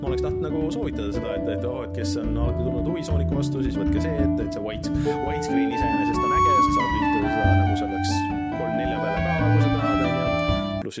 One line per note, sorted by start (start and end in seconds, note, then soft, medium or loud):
0.06 0.25 D2 medium
0.06 0.44 F#4 medium
0.28 0.47 F#2 medium
0.50 0.68 D4 medium
0.61 0.70 D3 medium
0.71 0.90 D4 medium
0.82 1.10 D2 medium
0.93 1.12 D4 medium
1.14 1.24 D2 medium
1.14 1.34 E4 medium
1.14 2.39 B4 medium
1.30 2.53 D5 soft
1.36 1.69 F#2 medium
1.36 1.55 D4 medium
1.58 1.95 D4 medium
1.69 1.91 D2 medium
1.91 2.09 F#2 medium
2.01 2.20 D4 medium
2.23 2.45 A1 medium
2.23 2.42 D4 medium
2.44 2.63 E2 medium
2.44 2.63 E4 medium
2.44 3.71 F#4 soft
2.66 2.85 D4 medium
2.78 2.96 E3 medium
2.88 3.25 E4 medium
3.10 3.28 E2 loud
3.31 3.50 C#3 medium
3.31 3.50 D4 medium
3.53 3.72 C#4 medium
3.65 3.74 E3 medium
3.75 3.93 D4 medium
3.86 4.14 E2 medium
3.96 4.15 E4 medium
4.18 4.28 E2 medium
4.18 4.37 D4 medium
4.40 4.75 D3 medium
4.40 4.77 E4 medium
4.73 4.96 E2 medium
4.83 5.02 D4 medium
4.94 5.13 D3 medium
5.05 5.43 A4 medium
5.05 5.50 F#5 medium
5.26 5.48 E2 medium
5.48 5.67 D2 medium
5.48 5.67 C#4 medium
5.48 5.70 G5 medium
5.71 5.89 D4 medium
5.71 6.11 A5 loud
5.81 6.00 D3 medium
5.92 6.11 D4 medium
6.13 6.32 D2 loud
6.13 6.51 F#4 medium
6.13 6.81 C#6 loud
6.36 6.54 F#2 medium
6.57 6.76 D4 medium
6.68 6.77 D3 medium
6.79 6.97 D4 medium
6.79 7.04 B5 loud
6.90 7.17 D2 medium
7.00 7.19 D4 medium
7.00 7.22 A5 medium
7.22 7.31 D2 medium
7.22 7.41 E4 medium
7.22 7.68 G5 loud
7.43 7.76 F#2 medium
7.43 7.62 D4 medium
7.65 8.03 D4 medium
7.65 7.90 F#5 medium
7.76 7.98 D2 medium
7.88 8.13 G5 medium
7.98 8.16 F#2 medium
8.09 8.27 D4 medium
8.09 8.33 A5 medium
8.30 8.51 D2 medium
8.30 8.49 D4 medium
8.30 8.54 F#5 medium
8.51 8.70 E2 medium
8.51 8.71 E4 medium
8.51 10.82 G5 medium
8.73 8.92 D4 medium
8.85 9.03 E3 medium
8.94 9.33 E4 medium
8.94 9.18 B4 medium
9.16 9.35 E2 medium
9.16 9.40 C#5 medium
9.38 9.57 A2 medium
9.38 9.58 D4 medium
9.38 9.62 B4 medium
9.60 9.79 C#4 medium
9.60 9.81 D5 loud
9.71 9.81 E3 medium
9.81 10.01 D4 medium
9.81 10.06 E5 loud
9.93 10.21 E2 medium
10.04 10.23 E4 medium
10.04 10.82 D5 medium
10.26 10.35 E2 medium
10.26 10.45 D4 medium
10.48 10.82 G2 medium
10.48 10.82 E4 medium